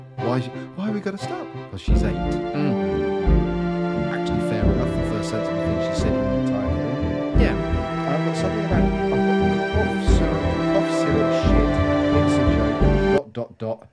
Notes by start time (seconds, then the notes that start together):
0.18 C3 E4 G4 C5
0.52 C3 E4 G4 C5
0.87 C3 E4 G4 C5
1.20 C3 E4 G4 C5
1.54 C3 E4 G4 C5
1.88 D2 D3 F3 D4 F4 A4 D5 F5, taiko
2.23 D2 D3
2.56 G3 G4 G5
2.92 D2 D3
3.24 D2 F3 F4 F5, taiko
3.93 D2 D3
4.27 D2 D3
4.61 E1 E2 E3 G3 E4 G4 C5 E5, taiko
4.96 E1 E2 E3
5.65 E1 E2 E3
5.98 E1 E2 C3 G3 C4 C5, taiko
6.66 E1 E2 D3 D4 D5
7.00 E1 E2 E3
7.34 E1 E2 E3 G3 E4 A#4 E5 G5, taiko
7.70 E1 E2 E3
8.37 E1 E2 E3
8.71 E1 E2 G3 G4 G5, taiko
9.39 E1 E2 E3
9.74 E1 E2 E3
10.07 E1 E2 E3 G3 D4 E4 G4 C5 E5, taiko
10.42 E1 E2 E3
11.10 E1 E2 E3
11.43 E1 E2 D3 G3 D4 D5, taiko
11.78 taiko low-mid
12.12 E1 E2 D3, taiko low-mid
12.46 E1 E2 E3, taiko low
12.80 D2 G3 A3 G4 A4 D5 F5 G5 A5, taiko